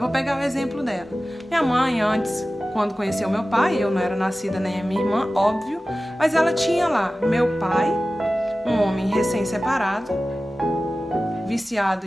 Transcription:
X:1
M:3/4
L:1/8
Q:1/4=126
K:E
V:1 name="Grand piano"
e4- e z | [K:Em] B2 g2 f2 | e3 c B2 | d2 b2 a2 |
g3 e d2 | [K:E] B2 g2 e2 | d2 b2 a2 | c2 g2 f2 |]
V:2 name="Grand piano"
E,,2 [G,B,B]2 [G,B,B]2 | [K:Em] E,,2 [G,B,B]4 | G,,2 [G,B,B]4 | G,,2 [G,B,B]4 |
B,,2 [G,B,B]4 | [K:E] E,,2 [G,B,B]4 | B,,,2 [F,B,B]4 | C,,2 [E,B,G]2 [A,,E,CF]2 |]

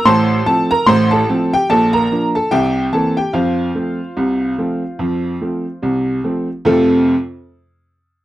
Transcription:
X:1
M:2/4
L:1/16
Q:"Swing 16ths" 1/4=73
K:F
V:1 name="Upright piano"
[cac']2 [Aa] [Bb] [cc'] [Aa]2 [Gg] | [Aa] [Bb]2 [Aa] [Geg]2 [Aa] [Gg] | [Fcf]8- | [Fcf]4 z4 |
[F,,C,A,CFA]2 z6 |]
V:2 name="Upright piano" clef=bass
[A,,,A,,]2 [F,A,C]2 [A,,,A,,]2 [F,A,C]2 | [B,,,B,,]2 [F,B,D]2 [C,,C,]2 [E,B,C]2 | [F,,F,]2 [F,A,C]2 [C,,C,]2 [F,A,C]2 | [F,,F,]2 [F,A,C]2 [C,,C,]2 [F,A,C]2 |
z8 |]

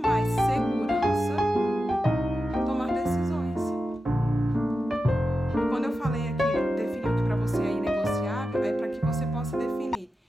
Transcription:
X:1
M:4/4
L:1/8
Q:"Swing" 1/4=120
K:Bb
V:1 name="Grand piano"
[Aa] [Gg]2 [Ff] [_A_a] [Aa]2 [Gg] | [Ee]2 [Gg] [Ff]4 z | z3 d c2 B2- | B _d c2 B3 e |
d2 c3 z3 |]
V:2 name="Grand piano"
B,,,2 [A,B,CD] z G,,2 [G,_A,=B,F] z | C,,2 [B,CE] z F,,2 [A,EF] z | [B,,,D,]2 [A,B,D] z F,,,2 [A,B,D] z | E,,2 [G,_DEF] z B,,,2 [G,DEF] z |
_A,,2 [_A,CF] z E,,2 [A,CF] z |]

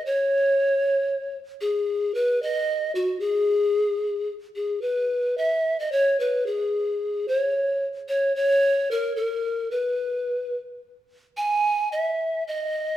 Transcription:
X:1
M:3/4
L:1/16
Q:1/4=111
K:G#phr
V:1 name="Pan flute"
c8- c2 z2 | G4 B2 d4 F2 | G8 z2 G2 | B4 e3 d c2 B2 |
G6 c4 z2 | c2 c4 ^A2 A4 | B6 z6 | g4 e4 d4 |]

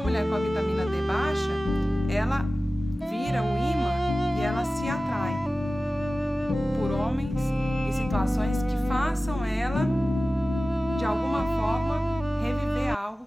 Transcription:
X:1
M:4/4
L:1/16
Q:"Swing" 1/4=74
K:C
V:1 name="Tenor saxophone"
A4 G8 z2 F2- | F6 E4 D6 | C2 z2 C4 B,6 z2 | E12 D4 |]
V:2 name="Tine electric piano"
z16 | z16 | z12 E2 F2- | F z12 z3 |]
V:3 name="Tine electric piano"
[F,A,CE]8 [F,_A,B,D]8 | z4 [C,G,B,D]4 [B,E]8 | [E,G,DB]8 [F,A,B,D]8 | [G,B,CDE]16 |]
V:4 name="Upright bass" clef=bass
D,,8 G,,,6 z2 | C,,8 G,,,8 | E,,,4 F,,,4 G,,,8 | C,,8 G,,,8 |]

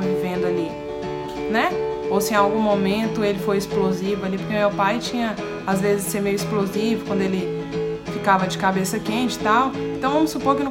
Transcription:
X:1
M:4/4
L:1/8
Q:"Swing" 1/4=180
K:A
V:1 name="Steel-string acoustic guitar"
[D,A,DF] [A,DF] [D,A,DF] [A,DF] [D,A,DF] [A,DF] [D,A,DF] [A,DF] | [D,A,DF] [A,DF] [D,A,DF] [A,DF] [D,A,DF] [A,DF] [D,A,DF] [A,DF] | [A,,E,A,CE] [A,CE] [A,,E,A,CE] [A,CE] [E,A,CE] [A,CE] [A,,E,A,CE] [A,CE] | [E,,B,,E,G,B,E] [E,G,B,E] [E,,B,,E,G,B,E] [E,G,B,E] [E,G,B,E] [E,G,B,E] [E,,B,,E,G,B,E] [E,G,B,E] |
[E,,B,,E,G,B,E] [E,G,B,E] [E,,B,,E,G,B,E] [E,G,B,E] [E,G,B,E] [E,G,B,E] [E,,B,,E,G,B,E] [E,G,B,E] | [A,,E,A,CE] [A,CE] [A,,E,A,CE] [A,CE] [E,A,CE] [A,CE] [A,,E,A,CE] [A,CE] | [E,,B,,E,G,B,E] [E,G,B,E] [E,,B,,E,G,B,E] [E,G,B,E] [E,G,B,E] [E,G,B,E] [E,,B,,E,G,B,E] [E,G,B,E] | [A,,E,A,CE] [A,CE] [A,,E,A,CE] [A,CE] [E,A,CE] [A,CE] [A,,E,A,CE] [A,CE] |]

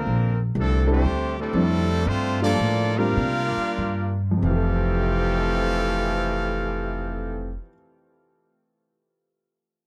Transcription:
X:1
M:4/4
L:1/8
Q:"Swing" 1/4=88
K:F
V:1 name="Trumpet section"
[CDB] z [CDA] [A,DGc]2 [G,CDA]3 | [A,DFc] [B,FAd]2 [DGBf]4 z | [CGAf]8- | [CGAf]8 |]
V:2 name="Grand piano"
z3 [G,CDEA] z2 [G,CDEA] z | z [G,B,DFA] z [G,CDFB] z4 | [F,,C,E,GA]8- | [F,,C,E,GA]8 |]
V:3 name="Trombone section" clef=bass
[D,F,B,] z [D,F,A,] [G,A,C]2 [A,,C,A,]3 | C [F,B,D]2 [G,B,F]4 z | [F,,C,E,A,]8- | [F,,C,E,A,]8 |]
V:4 name="Upright bass" clef=bass
B,,,2 C,,2 D,,2 F,,2 | G,,2 A,,2 C, z G,,2 | F,,,8- | F,,,8 |]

